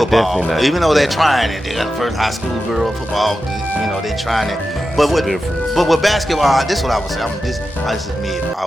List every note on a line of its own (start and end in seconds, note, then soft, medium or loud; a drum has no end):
0.08 0.62 C2 medium
0.08 bombo low medium
0.08 high conga soft
0.08 high timbale medium
0.08 long guiro medium
0.42 0.66 E4 medium
0.42 0.66 G4 medium
0.42 0.66 C5 medium
0.42 bombo rim medium
0.42 high conga medium
0.42 high timbale medium
0.42 short guiro medium
0.59 high timbale medium
0.59 short guiro medium
0.76 1.03 G2 loud
0.76 bombo low medium
0.76 high conga soft
0.76 high timbale medium
0.76 long guiro medium
1.09 1.36 G2 medium
1.09 1.33 E4 medium
1.09 1.33 G4 medium
1.09 1.33 C5 medium
1.09 bombo rim medium
1.09 high conga medium
1.09 high timbale medium
1.09 low timbale medium
1.09 short guiro medium
1.26 bombo rim medium
1.26 high timbale medium
1.26 short guiro medium
1.42 1.96 C2 medium
1.42 bombo low medium
1.42 high timbale medium
1.42 long guiro medium
1.65 high timbale medium
1.76 1.99 E4 medium
1.76 2.00 G4 medium
1.76 2.00 C5 medium
1.76 bombo rim medium
1.76 high conga medium
1.76 short guiro medium
1.93 short guiro medium
1.98 low timbale medium
2.09 2.36 G2 medium
2.09 bombo low medium
2.09 high conga soft
2.09 low timbale medium
2.09 long guiro medium
2.21 low timbale loud
2.32 low timbale medium
2.42 2.69 G2 medium
2.42 2.66 E4 medium
2.42 2.66 G4 medium
2.42 2.66 C5 medium
2.42 bombo low medium
2.42 bombo rim medium
2.42 high conga medium
2.42 low timbale medium
2.42 short guiro medium
2.54 low timbale medium
2.60 short guiro medium
2.65 low timbale medium
2.76 3.16 C2 loud
2.76 3.08 C5 medium
2.76 bombo low medium
2.76 cowbell loud
2.76 high conga soft
2.76 long guiro medium
2.92 2.98 E4 medium
2.92 2.98 G4 medium
2.92 2.99 C5 medium
3.09 3.27 E4 medium
3.09 3.27 G4 medium
3.09 3.27 C5 medium
3.09 3.41 C5 medium
3.09 bombo rim medium
3.09 cowbell medium
3.09 high conga medium
3.09 short guiro medium
3.27 3.33 G2 medium
3.27 short guiro medium
3.42 3.69 C2 medium
3.42 3.59 G5 loud
3.42 bombo low medium
3.42 cowbell medium
3.42 high conga soft
3.42 low conga medium
3.42 long guiro medium
3.59 3.65 E4 medium
3.59 3.65 G4 medium
3.59 3.65 C5 medium
3.59 3.95 G5 loud
3.75 4.03 G2 medium
3.75 3.93 E4 medium
3.75 3.93 G4 medium
3.75 3.94 C5 medium
3.75 bombo rim medium
3.75 cowbell medium
3.75 high conga medium
3.75 low timbale medium
3.75 short guiro medium
3.93 4.09 F5 loud
3.93 short guiro medium
4.09 4.49 C2 loud
4.09 4.16 E5 loud
4.09 bombo low medium
4.09 cowbell loud
4.09 long guiro medium
4.25 4.32 E4 medium
4.25 4.32 G4 soft
4.25 4.32 C5 medium
4.25 4.62 E5 loud
4.42 4.61 E4 medium
4.42 4.61 G4 medium
4.42 4.61 C5 medium
4.42 bombo rim medium
4.42 cowbell medium
4.42 high conga medium
4.42 short guiro medium
4.59 4.66 G2 loud
4.59 4.78 D5 loud
4.59 short guiro medium
4.76 5.03 C2 loud
4.76 5.09 E5 medium
4.76 bombo low medium
4.76 cowbell medium
4.76 high conga soft
4.76 low conga medium
4.76 long guiro medium
4.92 4.99 E4 medium
4.92 4.99 G4 medium
4.92 4.99 C5 medium
5.09 5.36 G2 medium
5.09 5.27 E4 medium
5.09 5.27 G4 medium
5.09 5.33 C5 medium
5.09 5.27 C5 medium
5.09 bombo low medium
5.09 bombo rim medium
5.09 cowbell medium
5.09 high conga medium
5.09 low conga medium
5.09 low timbale medium
5.09 short guiro medium
5.27 short guiro medium
5.43 5.83 G1 loud
5.43 6.06 B4 medium
5.43 bombo low medium
5.43 cowbell loud
5.43 high conga soft
5.43 long guiro medium
5.60 5.65 D4 medium
5.60 5.65 G4 medium
5.60 5.66 B4 medium
5.76 5.94 D4 medium
5.76 5.94 G4 medium
5.76 5.94 B4 medium
5.76 bombo rim medium
5.76 cowbell medium
5.76 high conga medium
5.76 short guiro medium
5.93 6.00 D2 medium
5.93 short guiro medium
6.09 6.36 G1 loud
6.09 6.17 G5 medium
6.09 bombo low medium
6.09 cowbell medium
6.09 high conga soft
6.09 low conga medium
6.09 long guiro medium
6.26 6.32 D4 medium
6.26 6.32 G4 medium
6.26 6.33 B4 medium
6.26 6.62 G5 loud
6.42 6.70 D2 medium
6.42 6.60 D4 medium
6.42 6.60 G4 medium
6.42 6.61 B4 medium
6.42 bombo rim medium
6.42 cowbell medium
6.42 high conga medium
6.42 short guiro medium
6.59 6.79 F5 medium
6.59 bombo rim medium
6.59 short guiro medium
6.76 7.16 G1 loud
6.76 7.10 E5 medium
6.76 bombo low medium
6.76 cowbell loud
6.76 high conga soft
6.76 low conga medium
6.76 long guiro medium
6.93 6.99 D4 medium
6.93 6.99 G4 medium
6.93 6.99 B4 medium
7.09 7.27 D4 medium
7.09 7.27 G4 medium
7.09 7.27 B4 medium
7.09 7.16 D5 medium
7.09 bombo rim medium
7.09 cowbell medium
7.09 high conga medium
7.09 short guiro medium
7.26 7.33 D2 medium
7.26 7.35 D5 medium
7.26 short guiro medium
7.34 7.42 C5 medium
7.41 7.69 G1 loud
7.41 7.66 D5 medium
7.41 bombo low medium
7.41 cowbell medium
7.41 high conga soft
7.41 low conga medium
7.41 long guiro medium
7.59 7.65 D4 medium
7.59 7.65 G4 medium
7.59 7.66 B4 medium
7.75 8.03 D2 medium
7.75 7.93 D4 medium
7.75 7.94 G4 medium
7.75 7.94 B4 medium
7.75 bombo low medium
7.75 bombo rim medium
7.75 cowbell medium
7.75 high conga medium
7.75 short guiro medium
7.93 short guiro medium
8.09 8.49 C2 loud
8.09 8.53 C5 medium
8.09 bombo low medium
8.09 cowbell loud
8.09 high conga soft
8.09 long guiro medium
8.26 8.32 E4 medium
8.26 8.32 G4 medium
8.26 8.32 C5 medium
8.42 8.53 E4 medium
8.42 8.53 G4 medium
8.42 8.53 C5 medium
8.42 bombo rim medium
8.42 cowbell medium
8.42 high conga medium
8.42 short guiro medium